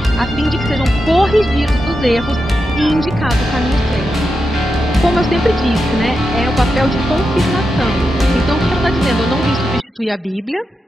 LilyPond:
<<
  \new Staff \with { instrumentName = "Glockenspiel" } { \time 4/4 \key d \minor \tempo 4 = 74 g'''8 f'''8 f''''8 d'''8 d'''8 f'''8 d'''4 | g'''4 f'''8 g'''4 f'''4 e'''8 | f'''8 d'''4 d'''8 f'''8 f'''4 e'''8 | }
  \new Staff \with { instrumentName = "Lead electric guitar" } { \time 4/4 \key d \minor f''4 e''4 d''4. r8 | r1 | r1 | }
  \new Staff \with { instrumentName = "Clean electric guitar" } { \time 4/4 \key d \minor bes,8 d'8 f'8 bes8 d'8 f'8 bes'8 d'8 | d,8 d8 a8 f'8 c'8 a8 d8 a8 | f,8 f8 a8 f'8 c'8 a8 f8 a8 | }
  \new Staff \with { instrumentName = "Overdriven electric guitar" } { \clef bass \time 4/4 \key d \minor r1 | <d, a, d>8 <d, a, d>8 <d, a, d>8 <d, a, d>8 <d, a, d>8 <d, a, d>8 <d, a, d>8 <d, a, d>8 | <f, c f>8 <f, c f>8 <f, c f>8 <f, c f>8 <f, c f>8 <f, c f>8 <f, c f>8 <f, c f>8 | }
  \new Staff \with { instrumentName = "Fingered electric bass" } { \clef bass \time 4/4 \key d \minor d,,1 | d,,8 d,,8 d,,8 d,,8 d,,8 d,,8 d,,8 d,,8 | f,,4 c,8 f,,8 f,,8 f,,8 f,4 | }
  \new DrumStaff \with { instrumentName = "Drums" } \drummode { \time 4/4 <bd tomfh>8 toml16 tomfh16 bd16 tomfh8 tomfh16 <bd tomfh>8. tomfh16 bd16 tomfh16 tomfh16 toml16 | <cymc bd sn tomfh>8 bd16 tomfh16 sn8. tomfh16 <bd sn>16 tomfh8. <sn tomfh>8 toml8 | <bd sn tomfh>16 toml8 tomfh16 <sn toml>8. tomfh16 <bd sn>16 tomfh16 toml8 <sn tomfh>8 toml8 | }
>>